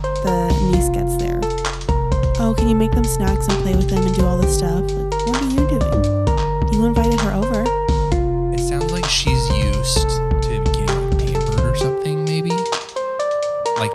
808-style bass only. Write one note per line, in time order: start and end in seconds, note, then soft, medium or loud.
0.00 0.47 G1 loud
0.50 0.72 G1 loud
0.73 1.85 F1 loud
1.89 2.11 F1 loud
2.12 2.56 F1 loud
2.58 2.91 F1 loud
2.93 3.26 F1 loud
3.27 3.72 F1 loud
3.73 4.18 F1 loud
4.19 4.42 F1 loud
4.43 5.54 G1 loud
5.58 5.80 G1 loud
5.81 5.92 G1 loud
5.92 6.26 G2 loud
6.27 6.60 G1 loud
6.62 6.95 G1 loud
6.96 7.85 G1 loud
7.89 8.11 G1 loud
8.12 9.23 F1 loud
9.27 9.49 F1 loud
9.50 9.95 F1 loud
9.96 10.30 F1 loud
10.31 10.64 F1 loud
10.66 11.10 F1 loud
11.12 11.56 F1 loud
11.58 11.80 G1 loud